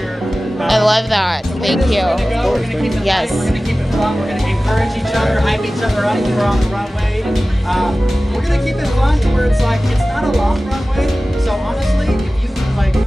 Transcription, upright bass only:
Already playing: A2
0.32 C#3
0.69 B2
1.07 F#2
1.44 E2
1.81 D2
2.18 A1
2.55 B1
2.92 A1
3.18 muted upright bass stroke
3.30 E1
3.66 F1
4.03 F#1
4.40 G#1
4.77 A1
5.14 C#2
5.51 G#2
5.88 A2
6.25 B2
6.62 A2
6.87 muted upright bass stroke
6.99 G2
7.36 F#2
7.73 G#2
8.10 C#2
8.47 B1
8.85 G#1
9.22 F1
9.59 G#1
9.96 A#1
10.22 muted upright bass stroke
10.33 D2
10.71 D#2
11.08 E2
11.45 D#2
11.83 F#2
12.19 D2
12.56 C2
12.94 E2

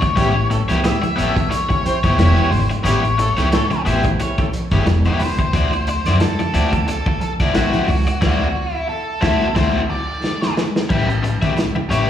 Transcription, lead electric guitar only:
Already playing: C#5
0.84 E5
1.50 C#5
2.17 C#5
2.50 C5
2.83 C#5
5.19 C5
6.20 A4
6.88 A4
7.21 A4
7.55 F#4
8.22 F#4
8.74 E4
8.89 A4
9.57 C5
9.90 D5
11.90 C#5

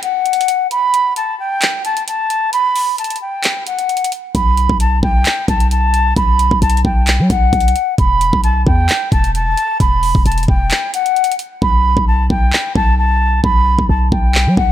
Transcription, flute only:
0.03 F#5
0.71 B5
1.17 A5
1.39 G5
1.85 A5
2.07 A5
2.53 B5
2.98 A5
3.21 G5
3.67 F#5
4.35 B5
4.80 A5
5.03 G5
5.48 A5
5.71 A5
6.16 B5
6.62 A5
6.85 G5
7.30 F#5
7.98 B5
8.44 A5
8.66 G5
9.12 A5
9.35 A5
9.80 B5
10.26 A5
10.49 G5
10.94 F#5
11.62 B5
12.08 A5
12.30 G5
12.75 A5
12.98 A5
13.44 B5
13.89 A5
14.12 G5
14.57 F#5

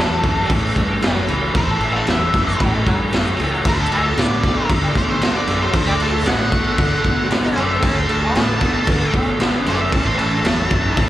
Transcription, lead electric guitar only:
Already playing: A4
1.57 C5
1.70 A4
1.84 E5
1.96 A5
2.10 E5
3.68 C5
3.80 A4
3.92 E5
4.06 A5
4.19 D5
4.98 D5
5.09 C5
5.36 D5
5.62 C5
5.89 D5
6.02 A5
6.27 F#5
7.56 D5
7.70 E5
7.84 A5
7.98 C6
8.11 A5
9.68 D5
9.81 E5
9.93 A5
10.06 C6
10.19 A5

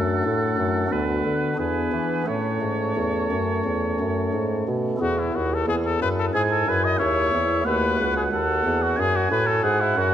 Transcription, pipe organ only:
Already playing: F#2 A3 D4 F#4
0.25 A2
0.57 F#2
0.87 B3 D4 F#4
0.91 D2
1.25 D3
1.54 B3 D4 G#4
1.59 E2
1.92 E3
2.23 A3 C#4 A4
2.27 A2
2.62 G#2
2.97 E2
3.32 F#2
3.65 E2
4.00 F#2
4.34 G#2
4.68 B2
4.97 B3 E4 G#4
5.01 E2
5.34 D#2
5.67 E2
6.01 F#2
6.34 G#2
6.67 F#2
7.00 D#2
7.33 E2
7.62 A3 F#4
7.67 D#2
7.99 C#2
8.32 D#2
8.65 E2
8.98 F#2
9.30 A2
9.63 G#2
9.96 F#2

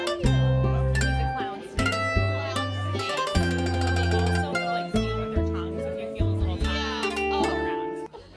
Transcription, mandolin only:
0.07 D5
0.26 C5
0.95 A5
1.01 G5
1.79 E5
1.86 F5
1.92 E5
2.56 D5
2.99 E5
3.09 D5
3.17 C5
3.27 D5
3.35 G5
3.43 G5
3.51 G5
3.58 G5
3.66 G5
3.74 G5
3.81 G5
3.87 G5
3.96 G5
4.03 G5
4.11 G5
4.19 G5
4.26 G5
4.35 G5
4.55 F5
4.96 E5
6.64 A4
7.03 G4
7.10 F4
7.17 G4
7.44 A4

